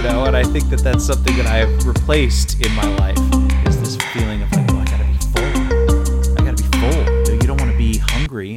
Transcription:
Already playing: G1
0.09 C4, cabasa
0.25 C2 A4
0.43 D4, kick, cabasa
0.60 cabasa
0.78 cabasa
0.93 C2 D4, kick
1.12 cabasa
1.28 C4, finger snap, cabasa
1.46 cabasa
1.62 A4
1.80 cabasa
1.96 C2, kick, cabasa
2.14 finger snap, cabasa
2.48 G1, cabasa
2.64 finger snap, cabasa
2.83 D4, cabasa
2.98 C2, kick
3.16 C4, cabasa
3.32 C4, cabasa
3.50 finger snap, cabasa
3.66 G4, kick, mid tom
3.85 cabasa
4.00 finger snap, cabasa
4.18 kick, cabasa
4.34 G1
4.52 G3, mid tom, cabasa
4.68 C2 C4, kick, cabasa
4.87 finger snap, cabasa
5.20 G1, cabasa
5.36 F4, finger snap, cabasa
5.55 C4, cabasa
5.70 C2 A#4
5.89 D4, kick, cabasa
6.05 cabasa
6.24 cabasa
6.39 C2 D#4, kick
6.58 cabasa
6.73 C4, finger snap, cabasa
6.92 cabasa
7.07 A#4
7.26 cabasa
7.41 C2, kick, cabasa
7.59 finger snap, cabasa
7.93 G1, cabasa
8.08 finger snap, cabasa

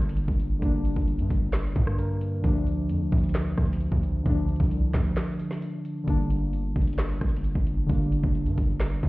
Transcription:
Already playing: G1 D3 G3 A#3 D4
0.02 closed hi-hat
0.09 closed hi-hat
0.17 closed hi-hat
0.28 G1, kick
0.40 closed hi-hat
0.59 G1 D3 G3 A#3, kick, closed hi-hat
0.65 D4
0.85 closed hi-hat
0.96 G1, kick
1.08 closed hi-hat
1.19 G2, closed hi-hat
1.30 G1, kick, closed hi-hat
1.53 snare, clap, closed hi-hat
1.76 G2, kick, closed hi-hat
1.87 cross-stick
1.98 A#4, closed hi-hat
2.21 closed hi-hat
2.42 D2 D3 F3 A3, kick, closed hi-hat
2.47 D4
2.67 closed hi-hat
2.89 F2, closed hi-hat
3.01 D2
3.12 D2, kick, closed hi-hat
3.18 closed hi-hat
3.24 closed hi-hat
3.29 closed hi-hat
3.35 snare, clap, closed hi-hat
3.58 D2, kick, cross-stick, closed hi-hat
3.65 closed hi-hat
3.73 closed hi-hat
3.80 closed hi-hat
3.92 D2, kick
4.03 closed hi-hat
4.23 D2 D3 F3 A3, kick, closed hi-hat
4.29 D4
4.49 closed hi-hat
4.56 C2, kick, closed hi-hat
4.64 closed hi-hat
4.71 closed hi-hat
4.94 D2, kick, snare, clap, closed hi-hat
5.17 snare, clap, closed hi-hat
5.39 closed hi-hat
5.51 snare
5.62 closed hi-hat
5.85 closed hi-hat
6.04 G1 D3 G3 A#3, kick, closed hi-hat
6.09 D4
6.30 closed hi-hat
6.53 closed hi-hat
6.76 G1, kick, closed hi-hat
6.81 closed hi-hat
6.87 closed hi-hat
6.93 closed hi-hat
6.98 snare, clap, closed hi-hat
7.21 G1, kick, cross-stick, closed hi-hat
7.29 closed hi-hat
7.36 closed hi-hat
7.44 closed hi-hat
7.55 G1, kick
7.67 closed hi-hat
7.86 G1 D3 G3 A#3, kick, closed hi-hat
7.92 D4
8.12 closed hi-hat
8.24 G1, kick
8.35 closed hi-hat
8.46 G2, closed hi-hat
8.58 G1, kick, closed hi-hat
8.80 snare, clap, closed hi-hat
9.03 G2, kick, closed hi-hat

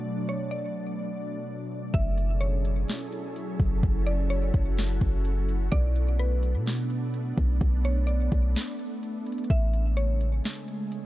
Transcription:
Already playing: B2 F#3 A3 D4 D5
0.29 C#5
0.51 D5
1.94 F#1 F#3 C#4 E4 G#4 A4 E5, kick, closed hi-hat
2.18 closed hi-hat
2.41 C#5, closed hi-hat
2.65 closed hi-hat
2.88 snare, closed hi-hat
3.12 closed hi-hat
3.36 closed hi-hat
3.60 F#1, kick, closed hi-hat
3.83 F#1 F#4, kick, closed hi-hat
4.07 D5, closed hi-hat
4.30 C#5, closed hi-hat
4.54 F#1, kick, closed hi-hat
4.78 snare, closed hi-hat
5.01 F#1, kick, closed hi-hat
5.25 closed hi-hat
5.49 closed hi-hat
5.72 B1 A3 B3 D4 D5, kick, closed hi-hat
5.96 closed hi-hat
6.19 B4, closed hi-hat
6.43 closed hi-hat
6.55 B2
6.66 snare, closed hi-hat
6.90 closed hi-hat
7.14 closed hi-hat
7.38 B1, kick, closed hi-hat
7.61 B1, kick, closed hi-hat
7.85 C#5, closed hi-hat
8.07 D5, closed hi-hat
8.32 B1, kick, closed hi-hat
8.55 snare, closed hi-hat
8.79 closed hi-hat
9.03 closed hi-hat
9.26 closed hi-hat
9.32 closed hi-hat
9.38 closed hi-hat
9.44 closed hi-hat
9.50 A1 C#3 G#3 E5, kick, closed hi-hat
9.74 closed hi-hat
9.97 C#5, closed hi-hat
10.21 closed hi-hat
10.44 snare, closed hi-hat
10.68 closed hi-hat
10.92 closed hi-hat

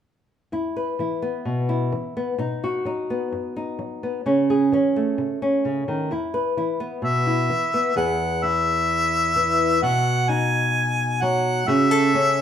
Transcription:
0.52 E2 E4
0.76 B4
0.99 E3 E4
1.22 B3
1.45 B2
1.69 E4
1.92 E3
2.17 B3
2.38 B2 D#4
2.64 F#4
2.85 F#3 D#4
3.10 B3
3.32 F#2
3.56 D#4
3.79 F#3
4.03 B3
4.26 C#3 C#4
4.50 G#4
4.72 E3 C#4
4.96 A3
5.18 C#3
5.42 C#4
5.65 C#3
5.88 D#3
6.11 E2 E4
6.34 B4
6.57 E3 E4
6.80 B3
7.02 B2 E5
7.27 E4
7.50 E3
7.74 B3
7.96 E2 G#4 F#5
8.43 E4 E5
9.36 E3
9.82 B2 F#4 F#5
10.29 D#4 G#5
11.22 F#3 F#5
11.68 C#3 F#4 E5
11.91 A4
12.14 C#4

